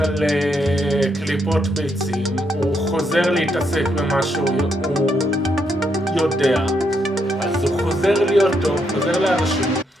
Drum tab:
HH |xxxxxxxxxxxxxxxx|xxxxxxxxxxxxxxxx|xxxxxxxxxxxxxxxx|xxxxxxxxxxxxxxxx|
T2 |-----o------o---|-----o-------o-o|-----o------o---|-----o-------o-o|

HH |xxxxxxxxxxxxxxxx|
T2 |-----o------o---|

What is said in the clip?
על אה, קליפות ביצים, הוא חוזר להתעסק במה שהוא יודע, אז הוא חוזר להיות טוב, חוזר להרשים.